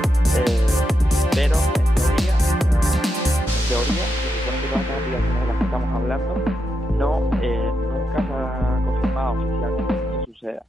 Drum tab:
CC |----------------|----------------|x---------------|----------------|
HH |xxoxxxoxxxoxxxox|xxoxxxoxxxoxxxox|----------------|----------------|
SD |----o-------o---|----o------oo---|----o-------o---|----o------oo---|
BD |o---o---o---o---|o-o-o---o-------|----------------|----------------|

CC |----------------|----------------|
HH |----------------|----------------|
SD |----o-------o---|----o------oo---|
BD |----------------|----------------|